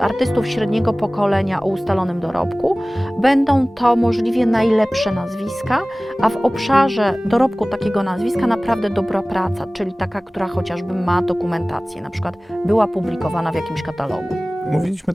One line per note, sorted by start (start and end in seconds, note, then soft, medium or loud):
0.00 0.20 C3 medium
0.00 0.21 C4 soft
0.00 1.85 B4 medium
0.24 0.73 G2 medium
0.24 4.57 D3 medium
0.24 2.21 B3 soft
0.24 0.59 F4 soft
0.59 1.67 F4 soft
0.78 1.28 G2 medium
1.33 1.82 G2 medium
1.68 2.38 F4 soft
1.86 2.36 G2 medium
1.86 2.44 G4 soft
2.23 2.38 B3 soft
2.41 2.90 G2 medium
2.41 3.83 F4 medium
2.76 4.02 A4 medium
2.95 3.45 G2 medium
3.49 3.99 G2 medium
3.84 4.01 F4 medium
4.02 4.52 G2 medium
4.02 4.54 F4 medium
4.39 4.55 B3 medium
4.55 5.06 C3 medium
4.55 4.91 C5 loud
4.92 5.45 D5 loud
5.11 5.61 C3 medium
5.47 5.65 C5 medium
5.63 6.14 C3 medium
5.63 6.19 C5 loud
6.00 6.73 G4 soft
6.18 6.52 A#2 medium
6.18 6.53 A#4 medium
6.52 6.72 A2 medium
6.52 6.73 A#4 medium
6.72 7.23 G3 medium
6.72 7.07 G4 medium
7.08 7.62 G4 medium
7.26 7.77 G3 medium
7.62 7.80 B4 medium
7.81 8.31 G3 medium
7.81 8.89 B4 loud
8.17 8.91 F4 soft
8.35 8.86 G3 medium
8.35 8.69 C#5 medium
8.69 10.51 D5 medium
8.90 9.40 G2 medium
8.90 9.25 F4 medium
9.25 10.32 F4 soft
9.45 9.94 G2 medium
9.99 10.48 G2 medium
10.35 11.05 F4 soft
10.53 11.02 G2 medium
10.53 11.04 G4 soft
10.88 11.04 B3 soft
11.06 11.56 G2 medium
11.06 12.48 F4 medium
11.42 12.67 A4 medium
11.59 12.10 G2 medium
12.14 12.64 G2 medium
12.49 12.66 F4 medium
12.67 13.18 G2 medium
12.67 13.19 F4 medium
13.03 13.20 B3 medium
13.20 13.72 D3 medium
13.20 13.54 A4 loud
13.54 14.09 A#4 loud
13.76 14.26 D3 medium
14.09 14.29 F#4 medium
14.30 14.80 D3 medium
14.30 14.84 F#4 loud
14.65 14.85 C4 soft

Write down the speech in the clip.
artystów średniego pokolenia o ustalonym dorobku, będą to możliwie najlepsze nazwiska, a w obszarze dorobku takiego nazwiska naprawdę dobra praca, czyli taka, która chociażby ma dokumentację, na przykład była publikowana w jakimś katalogu. Mówiliśmy